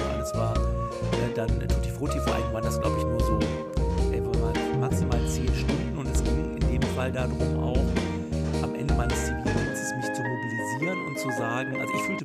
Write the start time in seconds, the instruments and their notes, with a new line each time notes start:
Already playing: fingered electric bass C#2, clean electric guitar G#3, upright piano F4 G#4
0.00 clean electric guitar C#4 F4 G#4, upright piano C#5, tonewheel organ D#5
0.34 fingered electric bass A1, upright piano F4 G#4 C#5, closed hi-hat
0.44 closed hi-hat
0.55 fingered electric bass A#1, upright piano A#2 F4 A#4 C#5, tonewheel organ C#5, kick, closed hi-hat
0.90 upright piano F4 A#4 C#5, tonewheel organ C5, closed hi-hat
1.02 fingered electric bass A#1, snare
1.12 clean electric guitar A#3 C#4 F4 A#4, upright piano F4 A#4 C5, tonewheel organ A#4, finger snap, snare, closed hi-hat
1.48 fingered electric bass G#1, upright piano F4 A#4 C#5, kick, closed hi-hat
1.59 fingered electric bass A#1
1.69 upright piano F4 A#4 C#5, kick, closed hi-hat
2.05 fingered electric bass C#2, upright piano F4 A#4 C#5, tonewheel organ D#5, closed hi-hat
2.16 closed hi-hat
2.26 clean electric guitar A#3 C#4 F4 A#4, upright piano F4 A#4 C#5, finger snap, snare, closed hi-hat
2.31 tonewheel organ C#5
2.63 fingered electric bass D2, upright piano F4 A#4 C#5, closed hi-hat
2.84 fingered electric bass D#2, upright piano D#3 D#4 G4 A#4, tonewheel organ C5, closed hi-hat
3.20 upright piano D#4 G4 A#4, kick, closed hi-hat
3.30 fingered electric bass D#2
3.41 clean electric guitar A#3 D#4 G4 A#4, upright piano D#4 G4 A#4, finger snap, snare, closed hi-hat
3.70 tonewheel organ C5
3.77 fingered electric bass D#2, upright piano D#4 G4 C5, tonewheel organ A#4, kick, closed hi-hat
3.87 fingered electric bass F2, snare
3.97 upright piano D#4 G4 A#4, tonewheel organ G4, kick, closed hi-hat
4.33 fingered electric bass D#2, upright piano D#4 G4 A#4, tonewheel organ A#4, kick, closed hi-hat
4.45 closed hi-hat
4.54 clean electric guitar A#3 D#4 G4 A#4, upright piano D#4 G4 A#4, tonewheel organ G4, finger snap, snare
4.72 muted fingered electric bass stroke, high tom
4.90 fingered electric bass F2, upright piano D#4 G4 A#4, mid tom
5.02 floor tom
5.11 fingered electric bass D#2, upright piano D#3 A#3 D#4 G4 A#4, kick, crash
5.47 fingered electric bass C2, upright piano A#3 D#4 G4 A#4, kick, closed hi-hat
5.59 snare
5.68 upright piano A#3 D#4 G4 C#5, clean electric guitar A#3 D#4 G4 A#4, finger snap, snare, closed hi-hat
6.05 fingered electric bass C#2, upright piano A#3 D#4 G4 A#4, closed hi-hat
6.15 kick, snare
6.25 upright piano A#3 D#4 G4 A#4, kick, closed hi-hat
6.61 fingered electric bass D#2, upright piano A#3 D#4 G4 C5, kick, closed hi-hat
6.73 fingered electric bass D#2
6.82 fingered electric bass F2, clean electric guitar A#3 D#4 G4 A#4, upright piano A#3 D#4 G4 A#4, finger snap, snare, closed hi-hat
7.18 fingered electric bass D2, upright piano A#3 D#4 G4 A#4, open hi-hat
7.39 fingered electric bass D#2, upright piano D#3 A#3 D#4 G4 A#4, closed hi-hat
7.74 fingered electric bass F2, upright piano A#3 D#4 G4 A#4, kick, closed hi-hat
7.86 snare
7.95 upright piano A#3 D#4 G4 A#4, clean electric guitar A#3 D#4 G4 A#4, finger snap, snare, closed hi-hat
8.31 fingered electric bass D#2, upright piano A#3 D#4 G4 C#5, closed hi-hat
8.43 snare
8.52 upright piano A#3 D#4 G4 A#4, closed hi-hat
8.88 fingered electric bass D#2, upright piano A#3 D#4 G4 A#4 G5, tonewheel organ F5, kick, closed hi-hat
8.99 fingered electric bass C#2
9.10 upright piano A#3 D#4 G4 A#4 A#5, clean electric guitar A#3 D#4 G4 A#4, tonewheel organ G5, finger snap, snare
9.45 fingered electric bass G1, upright piano A#3 D#4 G4 A#4, tonewheel organ G#5, snare
9.56 snare
9.66 upright piano G#2 C4 D#4 G#4 C5
10.02 upright piano C4 D#4 G#4 C5
10.23 upright piano C4 D#4 G#4 C5, tonewheel organ A#5
10.58 upright piano C4 D#4 G#4 C5
10.80 upright piano C4 D#4 G#4 A#4, tonewheel organ C6
11.15 upright piano C4 D#4 G#4 D#5
11.29 tonewheel organ G#5
11.36 upright piano C4 D#4 G#4 C5
11.72 upright piano C4 D#4 G#4 C5, tonewheel organ C6
11.92 upright piano G#2 C4 D#4 G#4 D#5